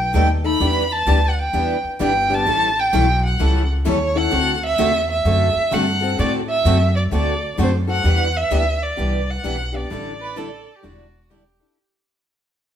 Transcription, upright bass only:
0.00 0.13 B1 medium
0.14 0.59 D#2 medium
0.60 1.06 E2 medium
1.06 1.52 D2 medium
1.53 1.81 E2 medium
1.84 muted upright bass stroke soft
2.00 2.45 G1 medium
2.46 2.91 A1 medium
2.93 3.38 B1 medium
3.40 3.85 C#2 medium
3.87 4.31 D#2 medium
4.33 4.77 D2 medium
4.79 5.24 E2 medium
5.25 5.52 F#2 medium
5.55 muted upright bass stroke soft
5.72 6.17 G2 medium
6.19 6.64 A2 medium
6.65 7.10 F#2 medium
7.11 7.56 D2 medium
7.58 8.03 F#2 medium
8.04 8.41 E2 medium
8.51 8.90 D2 medium
8.98 9.37 C2 medium
9.44 9.84 B1 medium
9.91 10.65 A1 medium
10.84 11.58 E1 medium

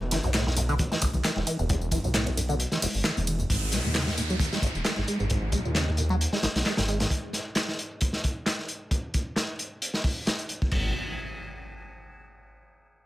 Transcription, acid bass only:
0.12 0.18 E3 medium
0.24 0.30 F#2 medium
0.34 0.44 A2 medium
0.47 0.50 E2 medium
0.57 0.61 F#2 medium
0.69 0.75 D3 loud
0.91 0.97 E3 medium
1.02 1.06 E1 loud
1.24 1.31 E3 medium
1.36 1.40 E2 medium
1.47 1.57 E3 medium
1.59 1.65 E2 medium
1.69 1.76 E2 medium
1.92 1.99 E3 medium
2.04 2.10 F#2 medium
2.14 2.25 A2 medium
2.27 2.30 E2 medium
2.37 2.41 F#2 medium
2.49 2.55 D3 loud
2.72 2.78 E3 medium
2.82 2.86 E1 loud
3.05 3.11 E3 medium
3.17 3.20 E2 medium
3.27 3.37 E3 medium
3.40 3.45 E2 medium
3.50 3.57 G#2 medium
3.73 3.79 G#3 medium
3.85 3.91 A#2 medium
3.95 4.05 C#3 medium
4.08 4.11 G#2 medium
4.18 4.22 A#2 medium
4.30 4.36 F#3 loud
4.53 4.58 G#3 medium
4.63 4.67 G#1 loud
4.85 4.92 G#3 medium
4.98 5.01 G#2 medium
5.08 5.18 G#3 medium
5.20 5.26 G#2 medium
5.30 5.37 G#2 medium
5.53 5.60 G#3 medium
5.65 5.71 A#2 medium
5.75 5.86 C#3 medium
5.88 5.91 G#2 medium
5.98 6.02 A#2 medium
6.10 6.16 F#3 loud
6.33 6.38 G#3 medium
6.43 6.47 G#1 loud
6.66 6.72 G#3 medium
6.78 6.81 G#2 medium
6.88 6.98 G#3 medium
7.00 7.06 G#2 medium

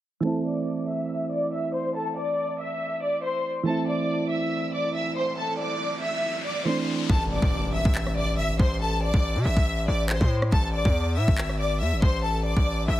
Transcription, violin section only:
0.24 0.43 A4 medium
0.24 0.43 A5 medium
0.45 0.86 D5 medium
0.45 0.86 D6 medium
0.88 1.28 E5 medium
0.88 1.29 E6 medium
1.31 1.50 D5 medium
1.31 1.51 D6 medium
1.52 1.71 E5 medium
1.52 1.72 E6 medium
1.74 1.93 C5 medium
1.74 1.93 C6 medium
1.95 2.15 A4 medium
1.95 2.14 A5 medium
2.17 2.57 D5 medium
2.17 2.57 D6 medium
2.60 3.00 E5 medium
2.60 3.00 E6 medium
3.02 3.22 D5 medium
3.02 3.22 D6 medium
3.24 3.43 C5 medium
3.24 3.43 C6 medium
3.67 3.86 A4 medium
3.67 3.86 A5 medium
3.88 4.28 D5 medium
3.88 4.29 D6 medium
4.31 4.71 E5 medium
4.31 4.72 E6 medium
4.74 4.93 D5 medium
4.74 4.93 D6 medium
4.95 5.14 E5 medium
4.95 5.15 E6 medium
5.17 5.36 C5 medium
5.17 5.36 C6 medium
5.38 5.58 A4 medium
5.38 5.57 A5 medium
5.60 6.00 D5 medium
5.60 6.00 D6 medium
6.03 6.43 E5 medium
6.03 6.43 E6 medium
6.45 6.64 D5 medium
6.45 6.65 D6 medium
6.67 6.86 C5 medium
6.67 6.86 C6 medium
7.09 7.29 A4 medium
7.09 7.29 A5 medium
7.31 7.71 D5 medium
7.31 7.72 D6 medium
7.74 8.14 E5 medium
7.74 8.15 E6 medium
8.17 8.36 D5 medium
8.17 8.36 D6 medium
8.38 8.57 E5 medium
8.38 8.58 E6 medium
8.60 8.79 C5 medium
8.60 8.79 C6 medium
8.81 9.01 A4 medium
8.81 9.00 A5 medium
9.03 9.43 D5 medium
9.03 9.43 D6 medium
9.45 9.86 E5 medium
9.45 9.86 E6 medium
9.88 10.07 D5 medium
9.88 10.08 D6 medium
10.10 10.29 C5 medium
10.10 10.29 C6 medium
10.52 10.72 A4 medium
10.52 10.72 A5 medium
10.74 11.14 D5 medium
10.74 11.15 D6 medium
11.17 11.57 E5 medium
11.17 11.57 E6 medium
11.60 11.79 D5 medium
11.60 11.79 D6 medium
11.81 12.00 E5 medium
11.81 12.01 E6 medium
12.02 12.22 C5 medium
12.02 12.22 C6 medium
12.24 12.43 A4 medium
12.24 12.43 A5 medium
12.45 12.85 D5 medium
12.45 12.86 D6 medium
12.88 12.99 E5 medium
12.88 12.99 E6 medium

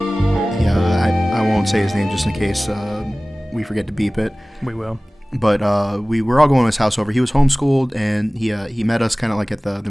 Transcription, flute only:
0.00 0.34 D6 medium
0.80 2.01 G5 loud
1.99 2.38 A5 loud
2.39 3.14 G5 medium
3.13 3.22 D5 medium
3.20 3.81 D#5 loud
4.01 4.89 G5 loud
5.20 5.60 A5 medium
5.59 6.77 G5 medium

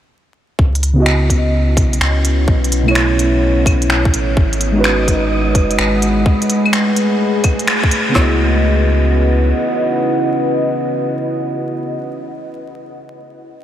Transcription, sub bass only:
0.59 1.78 C#2 loud
1.77 1.99 B1 medium
2.00 2.47 C#2 medium
2.48 4.15 B1 medium
4.14 4.36 A1 medium
4.37 5.56 G#1 loud
5.55 5.77 F#1 medium
5.79 6.25 G#1 medium
8.15 9.53 C#2 medium

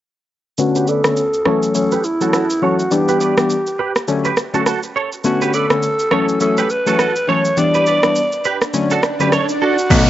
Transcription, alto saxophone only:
0.60 0.90 F#4 medium
0.88 1.75 A4 loud
1.76 2.06 A4 loud
2.05 2.64 E4 loud
2.63 2.94 F#4 medium
2.92 4.08 G4 medium
5.25 5.56 F#4 medium
5.54 6.41 A4 loud
6.42 6.72 A4 loud
6.71 7.31 B4 loud
7.29 7.60 C#5 loud
7.59 8.75 D5 loud
9.63 10.10 F#4 medium

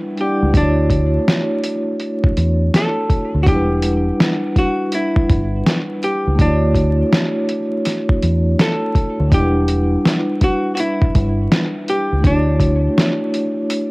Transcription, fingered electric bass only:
0.42 0.53 C#2 medium
0.55 1.17 D2 medium
2.37 2.68 E2 medium
3.34 3.45 D2 medium
3.47 4.10 E1 medium
5.30 5.61 G1 medium
6.27 6.38 C#2 medium
6.40 7.02 D2 loud
8.23 8.54 E2 medium
9.20 9.30 D2 medium
9.32 9.95 E1 loud
11.15 11.47 G1 medium
12.12 12.23 C#2 medium
12.24 12.87 D2 medium

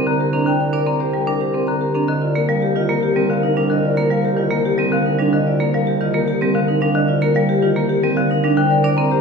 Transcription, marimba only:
0.07 0.23 D3 medium
0.33 0.50 C4 medium
0.46 0.64 D3 medium
0.73 0.91 D4 medium
0.86 1.04 C4 medium
1.14 1.31 G3 medium
1.27 1.45 D4 medium
1.55 1.72 C4 medium
1.68 1.85 D3 medium
1.95 2.12 C4 medium
2.08 2.26 D3 loud
2.35 2.53 A#3 medium
2.49 2.66 G3 loud
2.76 2.93 D#3 medium
2.89 3.07 A#3 medium
3.16 3.34 G3 medium
3.29 3.47 D3 medium
3.57 3.74 G3 medium
3.70 3.88 D3 loud
3.97 4.15 A#3 medium
4.10 4.28 G3 medium
4.37 4.55 D#3 medium
4.51 4.69 A#3 loud
4.78 4.96 G3 medium
4.92 5.10 D3 medium
5.18 5.36 G3 medium
5.33 5.50 D3 loud
5.60 5.77 A#3 medium
5.74 5.91 G3 medium
6.01 6.18 D#3 medium
6.14 6.31 A#3 loud
6.42 6.59 G3 medium
6.55 6.72 D3 loud
6.82 6.99 G3 medium
6.95 7.12 D3 loud
7.22 7.39 A#3 medium
7.36 7.53 G3 loud
7.62 7.80 D#3 medium
7.76 7.94 A#3 loud
8.03 8.21 G3 medium
8.17 8.34 D3 loud
8.44 8.61 G3 medium
8.57 8.75 D3 loud
8.84 9.02 D4 medium
8.98 9.15 C4 loud

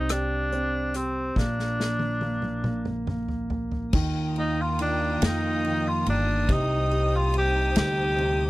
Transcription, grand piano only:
0.00 0.53 C4 medium
0.00 0.10 G4 soft
0.10 0.93 G4 medium
0.53 1.34 C4 soft
0.95 1.35 G4 soft
1.36 1.78 A#3 medium
1.80 2.20 A#3 soft
2.22 2.63 A#3 soft
2.65 3.07 A#3 soft
3.08 3.50 A#3 soft
3.51 3.92 A#3 soft
3.95 4.79 D#3 medium
4.38 5.21 A#3 soft
4.80 5.63 D#3 soft
5.23 6.06 A#3 medium
5.65 6.47 D#3 medium
6.07 6.48 A#3 medium
6.50 7.33 C3 medium
6.92 7.75 G3 medium
7.34 8.17 C3 soft
7.76 8.49 G3 medium
8.19 8.49 C3 medium

